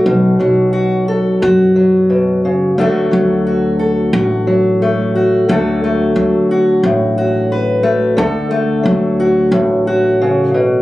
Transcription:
<<
  \new Staff \with { instrumentName = "Steel-string acoustic guitar" } { \time 4/4 \key d \major \tempo 4 = 89 << { r4 fis'8 a'8 fis'2 | <fis a fis' a'>4 fis'8 a'8 fis'4 a8 fis'8 | <fis a fis' a'>8 a4 fis'4 fis'8 b'8 a8 | a'8 a4 fis'4 fis'4. | } \\ { b,8 fis2 fis8 b,8 cis8 | d8 fis2 fis4. | d4 fis4 a,2 | d4 fis4 a,4 cis8 b,8 | } >> }
  \new Staff \with { instrumentName = "Upright bass" } { \clef bass \time 4/4 \key d \major b,,8 b,,4. fis,2 | d,8 d,4. a,,2 | d,4 d,4 a,,2 | d,4 d,4 a,,2 | }
>>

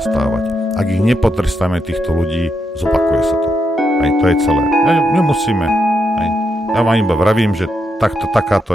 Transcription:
\new Staff \with { instrumentName = "Handbells" } { \time 3/4 \key a \major \tempo 4 = 63 << { cis''2~ cis''8 r8 | e''4 fis''8. a''16 gis''4 | gis''4 a''4 r8 gis''8 | } \\ { a4 <fis' cis''>4 <fis' cis''>4 | <e' gis' cis''>4 <d' fis' b'>4 <e' b'>4 | a4 <e' cis''>4 <e' cis''>4 | } >> }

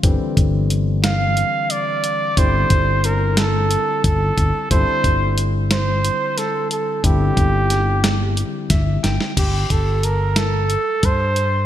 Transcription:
<<
  \new Staff \with { instrumentName = "Trumpet" } { \time 7/8 \key c \mixolydian \tempo 4 = 90 r4. f''4 d''4 | c''4 bes'8 a'4 a'4 | c''4 r8 c''4 a'8 a'8 | g'2~ g'8 r4 |
g'8 a'8 bes'8 a'4 c''4 | }
  \new Staff \with { instrumentName = "Tine electric piano" } { \time 7/8 \key c \mixolydian r2. r8 | r2. r8 | r2. r8 | r2 r8 e''8 g''8 |
r2. r8 | }
  \new Staff \with { instrumentName = "Tine electric piano" } { \clef bass \time 7/8 \key c \mixolydian <d e g c'>2.~ <d e g c'>8 | <d g c' e'>2.~ <d g c' e'>8 | <d g c' e'>2.~ <d g c' e'>8 | <d g c' e'>2.~ <d g c' e'>8 |
r2. r8 | }
  \new Staff \with { instrumentName = "Fretless electric bass" } { \clef bass \time 7/8 \key c \mixolydian g,,16 r16 g,,2 r4 | g,,8 g,,2 g,,8 g,,16 r16 | g,,16 r16 g,,2 r4 | g,,8 g,,2 g,,8 g,,16 r16 |
g,,8 g,,2 g,4 | }
  \new DrumStaff \with { instrumentName = "Drums" } \drummode { \time 7/8 <hh bd>8 <hh bd>8 hh8 <hh sn>8 hh8 hh8 hh8 | <hh bd>8 <hh bd>8 hh8 <hh sn>8 hh8 <hh bd>8 <hh bd>8 | <hh bd>8 <hh bd>8 hh8 <hh sn>8 hh8 <hh sn>8 hh8 | <hh bd>8 <hh bd>8 <hh sn>8 <hh sn>8 hh8 <hh bd sn>8 <hh sn>16 sn16 |
<cymc hh bd>8 <hh bd>8 hh8 <hh sn>8 hh8 <hh bd>8 hh8 | }
>>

